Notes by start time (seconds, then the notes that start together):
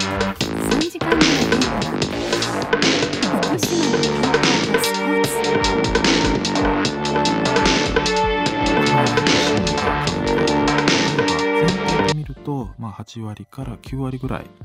Already playing: G2
0.00 closed hi-hat
0.21 cross-stick, closed hi-hat
0.41 A1, kick, closed hi-hat
0.71 cross-stick, closed hi-hat
0.81 closed hi-hat
1.01 D#2, kick
1.12 cross-stick
1.21 snare, closed hi-hat
1.41 A1, closed hi-hat
1.52 cross-stick, closed hi-hat
1.61 D#1, closed hi-hat
1.82 kick, closed hi-hat
1.92 G1
2.02 kick, closed hi-hat
2.12 A#1
2.33 cross-stick, closed hi-hat
2.42 closed hi-hat
2.53 G1
2.62 kick
2.73 cross-stick
2.82 A1, snare, closed hi-hat
2.93 G1
3.02 kick, cross-stick, closed hi-hat
3.13 kick, closed hi-hat
3.23 closed hi-hat, high tom
3.33 high tom
3.43 cross-stick, closed hi-hat
3.53 mid tom
3.63 G1 G3 D4 A#4, kick, closed hi-hat, crash
3.83 closed hi-hat
3.94 cross-stick
4.03 D2, closed hi-hat
4.23 D2, closed hi-hat
4.34 cross-stick, closed hi-hat
4.43 snare, closed hi-hat
4.54 A1
4.63 kick, closed hi-hat
4.74 G1, cross-stick
4.84 closed hi-hat
4.94 closed hi-hat
5.24 D2, kick, closed hi-hat
5.44 closed hi-hat
5.55 G2, cross-stick
5.64 closed hi-hat
5.75 A1
5.84 kick, closed hi-hat
5.95 cross-stick, closed hi-hat
6.04 snare, closed hi-hat
6.15 A1
6.25 cross-stick, closed hi-hat
6.35 G1, kick
6.45 closed hi-hat
6.55 G1, closed hi-hat
6.65 G1, cross-stick
6.85 D2 F#3 A4, kick, closed hi-hat
7.05 closed hi-hat
7.16 cross-stick
7.25 A1, closed hi-hat
7.45 C2, closed hi-hat
7.56 cross-stick, closed hi-hat
7.66 snare, closed hi-hat
7.76 D#1
7.86 kick, closed hi-hat
7.96 D2, cross-stick
8.06 closed hi-hat
8.16 closed hi-hat
8.46 A1, kick, closed hi-hat
8.66 closed hi-hat
8.77 D2, cross-stick
8.86 closed hi-hat
8.97 D2
9.06 kick, closed hi-hat
9.17 cross-stick, closed hi-hat
9.27 snare, closed hi-hat
9.37 D2
9.47 cross-stick, closed hi-hat
9.57 D2, kick
9.67 closed hi-hat
9.77 D2, closed hi-hat
9.87 cross-stick
10.07 G1 G3 A#4, kick, closed hi-hat
10.27 closed hi-hat
10.38 cross-stick
10.47 D2, closed hi-hat
10.68 D2, closed hi-hat
10.78 cross-stick, closed hi-hat
10.88 snare, closed hi-hat
10.98 A1
11.08 kick, closed hi-hat
11.18 G1, cross-stick
11.28 closed hi-hat
11.39 closed hi-hat
11.68 D2, kick, closed hi-hat
11.88 closed hi-hat
11.99 G2, cross-stick
12.08 closed hi-hat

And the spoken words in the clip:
3時間目のテーマは 福島の観光とスポーツ。一番ややこしいのが観光。例えば全体で見ると、まあ、8割から9割ぐらい